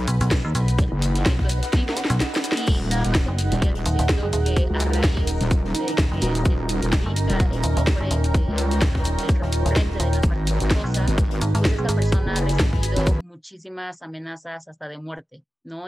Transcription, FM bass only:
0.08 0.19 B1 loud
0.21 0.42 B1 loud
0.45 0.53 D#2 loud
0.55 0.90 B1 loud
1.26 1.61 B1 loud
2.10 2.20 B1 loud
3.28 3.50 F#1 loud
3.86 3.97 D#1 loud
3.99 4.20 D#1 loud
4.23 4.31 F#1 loud
4.33 4.68 D#1 loud
5.04 5.38 D#1 loud
5.98 6.09 D#1 loud
6.12 6.20 F#1 loud
7.06 7.27 G1 loud
7.64 7.75 D#1 medium
7.77 7.98 D#1 loud
8.00 8.09 G1 loud
8.11 8.46 D#1 loud
8.82 9.16 D#1 loud
9.42 9.64 D#1 loud
9.66 9.98 D#1 loud
10.00 10.22 D#1 loud
10.84 11.05 B1 loud
11.41 11.53 G#1 loud
11.55 11.76 G#1 loud
11.78 11.87 B1 loud
11.89 12.23 G#1 loud
12.60 12.94 G#1 loud

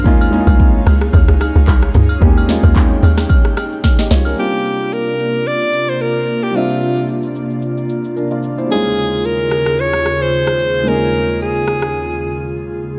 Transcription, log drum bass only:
0.06 0.42 D#2 loud
0.47 0.82 C2 medium
0.87 1.10 C#2 loud
1.14 1.27 D#2 loud
1.29 1.52 C#2 medium
1.56 1.66 C#2 medium
1.68 1.91 C2 medium
1.95 2.18 C#2 medium
2.22 2.58 D#2 loud
2.63 2.98 D#2 medium
3.03 3.27 D#2 medium
4.11 4.35 C2 medium

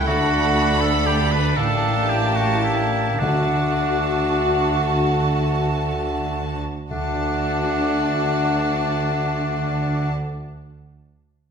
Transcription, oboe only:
0.07 0.83 F#4 medium
0.81 1.08 A4 medium
1.06 1.34 G4 medium
1.32 1.58 B4 medium
1.57 2.11 A4 medium
2.09 2.38 G4 medium
2.36 2.63 F#4 soft
2.64 3.21 E4 medium
3.20 4.97 D4 medium
6.91 10.12 D4 soft

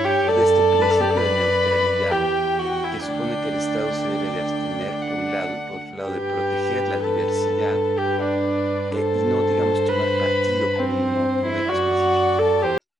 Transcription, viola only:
0.05 0.29 G4 medium
0.28 0.83 A4 medium
0.82 0.92 B4 medium
0.90 1.02 A4 medium
1.00 1.12 G4 medium
1.10 1.18 A4 medium
1.17 2.12 B4 medium
2.11 2.60 G4 medium
2.59 2.85 F#4 medium
2.84 3.06 E4 medium
3.07 5.49 D4 medium
6.04 6.98 G4 medium
7.03 7.99 A4 medium
7.98 8.21 G4 medium
8.22 8.94 D4 medium
8.95 9.90 A4 medium
9.88 10.80 B4 medium
10.79 11.45 C4 medium
11.46 11.70 E4 medium
11.68 12.40 F#4 medium
12.38 12.63 A4 medium
12.62 12.78 G4 medium

